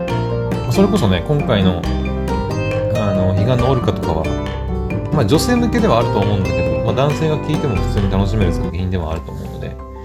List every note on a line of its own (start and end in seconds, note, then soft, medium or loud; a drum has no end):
0.00 0.22 F3 medium
0.00 0.23 F4 medium
0.00 0.23 F5 medium
0.07 0.60 A#1 medium
0.07 0.51 F3 medium
0.07 0.51 A#3 medium
0.07 0.51 D4 medium
0.07 0.51 F4 medium
0.07 0.53 A#4 medium
0.07 high bongo medium
0.07 high conga soft
0.07 claves medium
0.30 0.66 A#3 medium
0.30 0.66 A#4 medium
0.30 0.67 D5 medium
0.30 high conga soft
0.51 0.73 F3 soft
0.51 0.73 A#3 soft
0.51 0.73 D4 soft
0.51 0.73 F4 medium
0.51 0.75 A4 medium
0.51 high bongo medium
0.51 high conga medium
0.63 0.72 A#2 medium
0.73 1.57 G1 medium
0.73 1.10 F3 medium
0.73 0.94 A#3 soft
0.73 0.95 D4 soft
0.73 0.95 F4 medium
0.73 1.10 F4 medium
0.73 1.59 G4 medium
0.73 1.10 F5 medium
0.73 high bongo soft
0.73 claves medium
0.96 muted nylon-string guitar stroke medium
0.96 high bongo medium
0.96 high conga soft
1.18 1.36 A#3 medium
1.18 1.36 A#4 medium
1.18 1.36 D5 medium
1.18 high bongo soft
1.18 high conga soft
1.39 1.76 F3 medium
1.39 1.76 F4 medium
1.39 1.76 F5 medium
1.39 high bongo soft
1.39 low bongo medium
1.39 high conga medium
1.39 claves medium
1.61 1.83 A#3 soft
1.61 1.83 D4 medium
1.61 1.82 F4 medium
1.61 high bongo soft
1.61 high conga medium
1.83 2.35 C2 loud
1.83 2.26 C3 medium
1.83 2.26 D#3 medium
1.83 2.02 D#3 medium
1.83 2.26 G3 medium
1.83 2.27 C4 medium
1.83 2.02 D#4 medium
1.83 2.27 G4 medium
1.83 2.30 G4 medium
1.83 2.02 D#5 medium
1.83 high bongo medium
1.83 high conga soft
2.05 2.41 G3 medium
2.05 2.42 G4 medium
2.05 2.42 C5 medium
2.05 high conga soft
2.05 claves medium
2.27 2.48 D#3 soft
2.27 2.48 G3 medium
2.27 2.48 C4 soft
2.27 2.48 G4 medium
2.27 2.50 A#4 medium
2.27 high bongo medium
2.27 high conga medium
2.38 2.49 C3 medium
2.49 3.33 A1 medium
2.49 2.85 D#3 medium
2.49 2.70 D#3 soft
2.49 2.71 G3 soft
2.49 2.70 C4 medium
2.49 2.85 D#4 medium
2.49 2.70 G4 medium
2.49 2.95 C5 medium
2.49 2.86 D#5 medium
2.49 high bongo soft
2.49 high conga soft
2.71 muted nylon-string guitar stroke soft
2.71 high bongo medium
2.71 high conga soft
2.71 claves medium
2.93 3.29 D#3 medium
2.93 3.29 D#4 medium
2.93 3.30 D#5 medium
2.93 3.56 D#5 medium
2.93 high bongo soft
2.93 high conga soft
3.15 high bongo soft
3.15 low bongo medium
3.15 high conga soft
3.37 3.73 D3 medium
3.37 3.59 D#3 medium
3.37 3.58 G3 medium
3.37 3.58 C4 medium
3.37 3.73 D4 medium
3.37 3.58 G4 medium
3.37 3.73 D5 medium
3.37 high bongo soft
3.37 high conga medium
3.58 4.11 D2 medium
3.58 4.01 D3 medium
3.58 4.02 A3 medium
3.58 4.02 D4 medium
3.58 4.03 F#4 medium
3.58 4.03 D5 medium
3.58 high bongo medium
3.58 high conga soft
3.58 claves medium
3.81 4.17 F#3 medium
3.81 4.17 F#4 medium
3.81 4.17 A4 medium
3.81 high conga soft
4.02 4.24 D3 soft
4.02 4.24 A3 soft
4.02 4.24 D4 soft
4.02 4.23 F#4 soft
4.02 4.09 A#4 medium
4.02 high bongo medium
4.02 high conga medium
4.14 4.24 D3 medium
4.24 4.87 C2 medium
4.24 4.61 D3 medium
4.24 4.45 A3 soft
4.24 4.61 D4 medium
4.24 4.45 D4 medium
4.24 4.45 F#4 medium
4.24 5.08 A4 medium
4.24 4.61 D5 medium
4.24 high bongo soft
4.24 claves medium
4.46 muted nylon-string guitar stroke medium
4.46 high bongo medium
4.46 high conga soft
4.68 4.87 F#3 medium
4.68 4.87 F#4 medium
4.68 4.87 A4 medium
4.68 high bongo soft
4.68 high conga soft
4.90 5.10 A1 medium
4.90 5.26 D3 medium
4.90 5.27 D4 medium
4.90 5.27 D5 medium
4.90 high bongo soft
4.90 low bongo medium
4.90 high conga medium
4.90 claves medium
5.12 5.32 C2 medium
5.12 5.34 A3 medium
5.12 5.33 D4 medium
5.12 5.33 F#4 medium
5.12 high bongo soft
5.12 high conga medium
5.34 5.86 C2 medium
5.34 5.77 C3 medium
5.34 5.52 C3 medium
5.34 5.77 D#3 medium
5.34 5.77 A#3 medium
5.34 5.52 C4 medium
5.34 5.78 C4 medium
5.34 5.79 G4 medium
5.34 5.78 G4 medium
5.34 5.52 C5 medium
5.34 high bongo medium
5.34 high conga soft
5.56 5.92 D#3 medium
5.56 5.92 D#4 medium
5.56 5.93 G4 medium
5.56 high conga soft
5.56 claves medium
5.78 5.99 D#3 soft
5.78 6.00 A#3 soft
5.78 5.99 C4 soft
5.78 5.99 G4 medium
5.78 6.01 A4 medium
5.78 high bongo medium
5.78 high conga medium
5.89 5.99 C3 medium
6.00 6.84 A#1 medium
6.00 6.36 C3 medium
6.00 6.21 D#3 medium
6.00 6.22 A#3 soft
6.00 6.36 C4 medium
6.00 6.21 C4 soft
6.00 6.21 G4 medium
6.00 6.45 A#4 medium
6.00 6.36 C5 medium
6.00 high bongo soft
6.00 high conga soft
6.22 muted nylon-string guitar stroke medium
6.22 high bongo medium
6.22 high conga soft
6.22 claves medium
6.44 6.80 C3 medium
6.44 6.80 C4 medium
6.44 6.80 C5 medium
6.44 7.11 C5 medium
6.44 high bongo soft
6.44 high conga soft
6.66 high bongo soft
6.66 low bongo medium
6.66 high conga soft
6.88 7.24 B2 medium
6.88 7.10 D#3 medium
6.88 7.08 A#3 medium
6.88 7.24 B3 medium
6.88 7.09 C4 medium
6.88 7.09 G4 medium
6.88 7.24 B4 medium
6.88 high bongo soft
6.88 high conga medium
7.09 7.62 G1 medium
7.09 7.52 G3 medium
7.09 7.53 B3 medium
7.09 7.53 F4 medium
7.09 7.55 B4 medium
7.09 high bongo medium
7.09 high conga soft
7.09 claves medium
7.32 7.68 D3 medium
7.32 7.68 D4 medium
7.32 7.68 F4 medium
7.32 high conga soft
7.53 7.75 G3 soft
7.53 7.75 B3 soft
7.53 7.74 F4 medium
7.53 7.77 A4 medium
7.53 high bongo medium
7.53 high conga medium
7.65 7.75 G2 medium
7.75 8.59 F1 medium
7.75 8.12 B2 medium
7.75 8.12 B3 medium
7.75 7.97 B3 soft
7.75 7.96 F4 medium
7.75 8.60 G4 medium
7.75 8.12 B4 medium
7.75 high bongo soft
7.75 claves medium
7.97 muted nylon-string guitar stroke soft
7.97 high bongo medium
7.97 high conga soft
8.19 8.37 D3 medium
8.19 8.38 D4 medium
8.19 8.38 F4 medium
8.19 high bongo soft
8.19 high conga soft
8.41 8.71 B2 medium
8.41 8.71 B3 medium
8.41 8.71 B4 medium
8.41 high bongo soft
8.41 low bongo medium
8.41 high conga medium
8.41 claves medium
8.63 8.71 B3 medium
8.63 8.71 F4 medium
8.63 high bongo soft
8.63 high conga medium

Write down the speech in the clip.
それこそね、今回の、あの、彼岸のオルカとかは、まあ女性向けではあると思うんだけど、まあ男性が聴いても普通に楽しめる作品ではあると思うので、